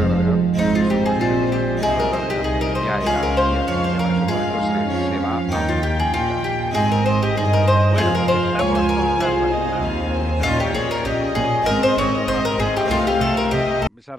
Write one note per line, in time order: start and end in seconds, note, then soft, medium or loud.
0.00 0.51 F1 medium
0.00 0.48 F2 medium
0.00 0.51 F2 medium
0.00 0.52 G#3 medium
0.00 0.53 C4 medium
0.00 0.23 F4 medium
0.00 0.53 F4 medium
0.00 0.23 C5 medium
0.00 0.23 F5 loud
0.27 0.35 G#3 medium
0.54 1.16 G#1 soft
0.54 1.16 G#2 medium
0.54 1.76 G#3 soft
0.54 1.77 C4 soft
0.54 1.78 D#4 soft
0.54 1.77 D#5 soft
0.58 1.16 G#2 soft
0.58 1.78 C4 soft
0.58 0.73 D#4 medium
0.58 1.78 C5 soft
0.75 0.89 F4 soft
0.90 1.04 G4 medium
1.06 1.20 G#4 medium
1.20 1.82 A#1 soft
1.20 1.78 A#2 soft
1.20 1.82 A#2 soft
1.20 1.49 F4 soft
1.52 1.80 G4 soft
1.77 2.99 G#3 soft
1.77 3.00 D#4 soft
1.77 3.03 D#5 soft
1.81 2.42 C2 soft
1.81 2.44 C3 soft
1.81 2.40 C3 soft
1.81 2.43 D#4 soft
1.81 1.97 G#4 medium
1.81 3.03 D#5 medium
2.00 2.13 A#4 medium
2.13 2.27 C5 medium
2.30 2.44 G4 medium
2.43 3.01 C2 soft
2.43 3.04 C2 soft
2.43 3.05 D#4 soft
2.43 2.58 G#4 soft
2.61 2.75 A#4 medium
2.75 3.04 C5 medium
3.01 4.28 G#3 soft
3.01 5.46 C#4 soft
3.01 5.47 F4 soft
3.05 3.66 C#2 soft
3.05 3.66 C#3 soft
3.05 3.63 C#3 soft
3.05 4.27 C#4 soft
3.05 3.20 G#4 medium
3.05 4.27 F5 medium
3.05 4.90 F5 soft
3.23 3.36 A#4 medium
3.37 3.65 C5 medium
3.67 4.27 F2 soft
3.67 4.27 F3 soft
3.67 4.25 F3 soft
3.67 3.82 C#5 medium
3.84 3.98 C5 soft
3.99 4.27 A#4 medium
4.28 4.89 G#2 medium
4.28 4.89 G#3 soft
4.28 4.86 G#3 soft
4.28 4.60 F4 medium
4.28 5.48 G#4 medium
4.28 4.89 F5 soft
4.60 4.91 D#4 soft
4.90 5.50 F2 soft
4.90 5.51 F3 medium
4.90 5.48 F3 soft
4.90 5.51 C#4 soft
4.90 5.21 C#5 soft
4.90 5.51 F5 soft
5.21 5.52 F5 soft
5.49 6.12 D#2 soft
5.49 6.12 D#3 soft
5.49 6.10 D#3 soft
5.49 6.75 A#3 soft
5.49 6.70 C#4 soft
5.49 6.71 D#4 soft
5.49 5.66 D#4 medium
5.49 6.73 G5 medium
5.49 6.75 G5 soft
5.69 5.82 F4 soft
5.83 5.97 G4 medium
6.00 6.13 G#4 medium
6.13 6.74 A#1 soft
6.13 6.74 A#2 soft
6.13 6.71 A#2 soft
6.13 6.42 F4 medium
6.44 6.73 G4 medium
6.71 7.36 G#1 medium
6.71 7.35 G#2 medium
6.71 7.93 G#3 soft
6.71 7.93 C4 soft
6.71 7.37 C4 soft
6.71 7.94 D#4 soft
6.71 6.89 G#4 medium
6.71 7.98 D#5 medium
6.76 7.33 G#2 soft
6.92 7.05 A#4 medium
7.06 7.20 C5 medium
7.23 7.36 G4 medium
7.37 7.98 G1 soft
7.37 7.98 G2 soft
7.37 7.94 G2 soft
7.37 7.98 D#4 soft
7.37 7.51 G#4 medium
7.53 7.67 A#4 medium
7.67 7.96 C5 medium
7.95 8.58 F1 soft
7.95 8.58 F2 medium
7.95 8.56 G#3 soft
7.95 8.56 C4 soft
7.95 10.39 F4 soft
7.95 9.18 F4 medium
7.95 8.12 G#4 medium
7.95 8.58 F5 soft
7.95 8.60 F5 medium
7.99 8.56 F2 soft
8.15 8.28 A#4 medium
8.28 8.57 C5 medium
8.59 9.20 C#2 soft
8.59 9.20 C#2 medium
8.59 9.17 C#2 soft
8.59 8.73 C#5 medium
8.59 9.79 F5 soft
8.59 9.19 G#5 medium
8.75 8.89 C5 medium
8.89 9.18 A#4 medium
9.20 9.78 C2 soft
9.20 9.81 C2 medium
9.20 9.51 F4 medium
9.20 10.39 G#4 medium
9.20 9.51 C5 medium
9.51 9.82 D#4 medium
9.51 9.82 D#5 medium
9.81 10.44 D#2 medium
9.81 10.40 D#2 soft
9.81 10.43 C4 medium
9.81 10.12 F5 medium
9.81 10.43 G#5 medium
10.12 10.43 C5 soft
10.40 10.52 A#1 medium
10.40 10.51 A#2 medium
10.40 11.61 A#3 soft
10.40 11.61 C#4 soft
10.40 10.74 C#4 medium
10.40 11.62 D#4 soft
10.40 10.57 F4 medium
10.40 11.03 C#5 medium
10.40 10.73 D#5 medium
10.45 10.72 A#2 soft
10.60 10.74 G4 medium
10.74 10.82 A#1 soft
10.74 10.82 A#2 medium
10.74 11.02 A#2 soft
10.74 11.04 C#4 medium
10.74 10.89 G#4 medium
10.74 11.04 D#5 soft
10.91 11.04 A#4 medium
11.05 11.13 A#1 soft
11.05 11.13 A#2 soft
11.05 11.33 A#2 soft
11.05 11.35 C#4 soft
11.05 11.33 G4 medium
11.05 11.66 D#5 medium
11.05 11.35 D#5 soft
11.35 11.44 A#1 medium
11.35 11.44 A#2 medium
11.35 11.63 A#2 medium
11.35 11.66 C#4 soft
11.35 11.64 G#4 medium
11.35 11.65 D#5 medium
11.62 11.74 G#1 medium
11.62 12.83 C4 soft
11.62 12.84 D#4 soft
11.62 11.80 A#4 medium
11.62 11.96 D#5 medium
11.66 11.75 G#2 medium
11.66 11.94 G#2 medium
11.66 11.96 C4 medium
11.66 12.87 D#5 medium
11.83 11.97 C5 medium
11.97 12.05 G#1 medium
11.97 12.25 G#2 soft
11.97 12.06 G#2 medium
11.97 12.27 C4 soft
11.97 12.26 C#5 medium
11.97 12.27 D#5 medium
12.28 12.36 G#1 medium
12.28 12.55 G#2 soft
12.28 12.37 G#2 medium
12.28 12.57 C4 medium
12.28 12.42 C5 medium
12.28 12.58 D#5 medium
12.45 12.58 A#4 medium
12.58 12.67 G#1 medium
12.58 12.86 G#2 soft
12.58 12.67 G#2 medium
12.58 12.89 C4 medium
12.58 12.73 G#4 medium
12.58 12.89 D#5 soft
12.77 12.90 G4 medium
12.85 13.87 A3 soft
12.85 13.87 C4 soft
12.85 13.87 D#4 soft
12.85 13.49 F5 medium
12.89 12.98 C2 medium
12.89 12.98 C3 medium
12.89 13.17 C3 soft
12.89 13.19 A3 medium
12.89 13.04 F4 medium
12.89 13.19 D#5 medium
13.07 13.20 G4 medium
13.20 13.29 C2 soft
13.20 13.28 C3 medium
13.20 13.48 C3 soft
13.20 13.50 A3 medium
13.20 13.35 A4 medium
13.20 13.50 D#5 medium
13.37 13.51 A#4 medium
13.51 13.60 C2 soft
13.51 13.59 C3 medium
13.51 13.79 C3 soft
13.51 13.81 A3 soft
13.51 13.80 G4 medium
13.51 13.87 D#5 medium
13.51 13.81 D#5 soft
13.82 13.87 C2 medium
13.82 13.87 C3 medium
13.82 13.87 A3 medium
13.82 13.87 A4 medium
13.82 13.87 D#5 medium